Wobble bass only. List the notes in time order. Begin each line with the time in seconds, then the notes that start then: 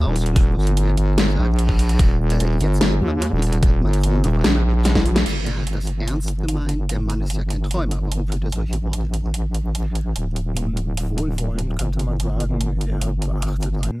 0.06 D#1
0.36 D#1
0.57 G1
0.97 G1
1.38 A#1
1.99 D#1
2.20 D#1
2.40 D#1
2.61 G1
3.01 D#2
3.32 D#1
3.63 D#1
3.83 G1
4.24 D#1
4.44 A#1
5.06 A#1
5.26 G1
8.52 A1
10.16 D1
11.79 G1